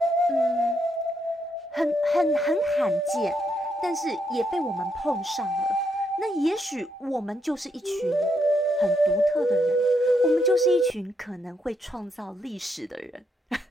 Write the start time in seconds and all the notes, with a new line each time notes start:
Already playing: E5
0.10 F5
0.30 E5
0.52 F5
0.72 E5
1.73 D5
2.57 D5
3.09 G5
3.16 A5
3.23 G5
3.32 A5
3.40 G5
3.49 A5
3.57 G5
3.65 A5
3.72 G5
3.80 A5
3.88 G5
3.98 A5
4.03 G5
4.12 A5
4.18 G5
4.28 A5
4.33 G5
4.43 A5
4.51 G5
4.61 A5
4.67 G5
4.77 A5
4.85 G5
4.92 A5
4.99 G5
5.09 A5
5.16 G5
5.27 A5
5.34 G5
7.83 G4
8.00 B4
8.12 D5
8.22 E5
8.38 D5
9.38 B4